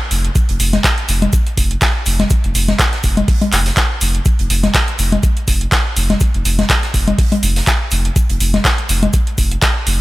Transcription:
0.11 F1, open hi-hat, shaker
0.25 closed hi-hat
0.35 kick, closed hi-hat, shaker
0.49 F1, closed hi-hat
0.60 F1, open hi-hat, shaker
0.73 snare, closed hi-hat, low conga
0.84 kick, snare, clap, closed hi-hat, shaker
0.98 closed hi-hat
1.08 F1, open hi-hat, shaker
1.22 closed hi-hat, low conga
1.33 kick, closed hi-hat, shaker
1.47 closed hi-hat
1.57 F1, kick, open hi-hat, shaker
1.71 closed hi-hat
1.82 kick, snare, clap, closed hi-hat, shaker
2.06 F1, open hi-hat, shaker
2.19 snare, closed hi-hat, low conga
2.30 kick, closed hi-hat, shaker
2.44 F1, closed hi-hat
2.55 F1, open hi-hat, shaker
2.68 snare, closed hi-hat, low conga
2.79 kick, snare, clap, closed hi-hat, shaker
2.93 snare, closed hi-hat
3.03 F1, kick, open hi-hat, shaker
3.17 closed hi-hat, low conga
3.28 kick, closed hi-hat, open hi-hat
3.42 closed hi-hat, low conga
3.52 F1, clap, open hi-hat, shaker
3.66 snare, open hi-hat
3.77 kick, snare, clap, closed hi-hat, shaker
4.01 F1, open hi-hat, shaker
4.15 closed hi-hat
4.25 kick, closed hi-hat, shaker
4.39 F1, closed hi-hat
4.50 F1, open hi-hat, shaker
4.63 snare, closed hi-hat, low conga
4.74 kick, snare, clap, closed hi-hat, shaker
4.88 closed hi-hat
4.99 F1, open hi-hat, shaker
5.12 closed hi-hat, low conga
5.23 kick, closed hi-hat, shaker
5.37 closed hi-hat
5.48 F1, kick, open hi-hat, shaker
5.61 closed hi-hat
5.72 kick, snare, clap, closed hi-hat, shaker
5.97 F1, open hi-hat, shaker
6.10 snare, closed hi-hat, low conga
6.20 kick, closed hi-hat, shaker
6.34 F1, closed hi-hat
6.45 F1, open hi-hat, shaker
6.59 snare, closed hi-hat, low conga
6.70 kick, snare, clap, closed hi-hat, shaker
6.83 snare, closed hi-hat
6.94 F1, kick, open hi-hat, shaker
7.08 closed hi-hat, low conga
7.18 kick, closed hi-hat, open hi-hat
7.32 closed hi-hat, low conga
7.43 F1, open hi-hat, shaker
7.56 snare, open hi-hat
7.67 kick, snare, clap, closed hi-hat, shaker
7.91 F1, open hi-hat, shaker
8.05 closed hi-hat
8.16 kick, closed hi-hat, shaker
8.29 F1, closed hi-hat
8.40 F1, open hi-hat, shaker
8.54 snare, closed hi-hat, low conga
8.65 kick, snare, clap, closed hi-hat, shaker
8.78 closed hi-hat
8.89 F1, open hi-hat, shaker
9.03 closed hi-hat, low conga
9.13 kick, closed hi-hat, shaker
9.27 closed hi-hat
9.38 F1, kick, open hi-hat, shaker
9.51 closed hi-hat
9.62 kick, snare, clap, closed hi-hat, shaker
9.87 F1, open hi-hat, shaker

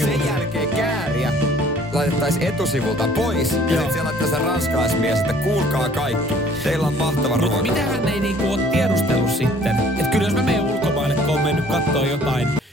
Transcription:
Already playing: D2
0.02 D4 F4 A4 C5, high conga, high timbale, short guiro
0.19 D4 F4 A4 C5, high timbale, short guiro
0.37 A1 D5, high conga, high timbale, long guiro
0.54 D4 F4 A4 D5, high conga
0.72 A1 D4 F4 G4 E5, high conga, high timbale, short guiro
0.89 high timbale, short guiro
1.06 D2 D5, high conga, high timbale, long guiro
1.25 high conga
1.41 D4 F4 A4, high conga, high timbale, short guiro
1.58 D4 F4 A4, high conga, high timbale, short guiro
1.76 A1 F5, high timbale, long guiro
1.94 D4 F4 A4, low conga
2.06 low conga
2.11 A#1 D4 F4 A4 F5, high timbale, short guiro
2.18 low conga
2.28 low conga, high timbale, short guiro
2.41 low conga
2.46 A1 D5, high conga, high timbale, long guiro
2.64 high conga
2.81 C4 E4 A4 C5, high conga, high timbale, short guiro
2.98 C4 E4 A4 C5, high timbale, short guiro
3.15 E2 D5, high conga, high timbale, long guiro
3.33 C4 E4 A4 C5, high conga
3.50 E2 C4 E4 G4 C5, high conga, high timbale, short guiro
3.67 high timbale, short guiro
3.85 A1 C5, high conga, high timbale, long guiro
4.03 high conga
4.20 C4 E4 A4, high conga, high timbale, short guiro
4.37 C4 E4 A4, high timbale, short guiro
4.55 E2 E5, high conga, high timbale, long guiro
4.73 C4 E4 A4
4.89 A1 C4 E4 A4 E5, high conga, high timbale, short guiro
5.08 high timbale, short guiro
5.25 D2 D5, high conga, high timbale, long guiro
5.59 D4 F4 A4 C5, high conga, high timbale, short guiro
5.77 D4 F4 G4 C5, high timbale, short guiro
5.94 A1 D5, high conga, high timbale, long guiro
6.12 D4 F4 A4 F5
6.29 A1 D4 F4 A4 D5, high conga, high timbale, short guiro
6.47 high timbale, short guiro
6.65 D2 D5, high conga, high timbale, long guiro
6.83 high conga
6.99 D4 F4 A4, high conga, high timbale, short guiro
7.16 D4 F4 A4, high timbale, short guiro
7.34 A1, high conga, high timbale, long guiro
7.51 D4 F4 A4, high conga, low timbale
7.69 A1 D4 F4 G4, high conga, low timbale, short guiro
7.86 D5, low timbale, short guiro
8.04 C2 C5, cowbell, high conga, low conga, long guiro
8.21 C5, high conga
8.38 C4 E4 G4 E5, cowbell, high conga, short guiro
8.56 C4 E4 G4 E5, short guiro
8.73 G2, cowbell, high conga, low conga, long guiro
8.91 C4 E4 G4, high conga
9.08 C2 C4 E4 G4, cowbell, high conga, low conga, low timbale, short guiro
9.26 G5, short guiro
9.43 C2 A5, cowbell, high conga, low conga, long guiro
9.61 G5, high conga
9.78 C4 E4 A4, cowbell, high conga, short guiro
9.95 C4 E4 G4, short guiro
10.12 G2, cowbell, high conga, low conga, long guiro
10.30 C4 E4 G4, high conga
10.47 C2 C4 E4 G4, cowbell, high conga, low conga, short guiro
10.66 E5, short guiro
10.82 D2 D5, cowbell, high conga, low conga, long guiro
11.00 D5, high conga
11.16 D4 F4 A4 F5, cowbell, high conga, short guiro
11.34 D4 F4 A4 G5, short guiro
11.52 A1, cowbell, high conga, low conga, long guiro
11.69 D4 F4 A4, high conga
11.86 D2 D4 F4 A4, cowbell, high conga, low conga, short guiro
12.05 F5, short guiro
12.21 D2 F5, cowbell, high conga, long guiro
12.39 F5, high conga
12.56 D4

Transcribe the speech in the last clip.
Sen uutinen. jälkeen kääriä laitettaisiin etusivulta pois. Ja sitten siellä laittaisiin ranskalaismies, että kuulkaa kaikki. Teillä on mahtava Mut ruoka. mitä hän ei niinku ole tiedustellut sitten? Että kyllä jos mä menen ulkomaille, kun on mennyt katsoa jotain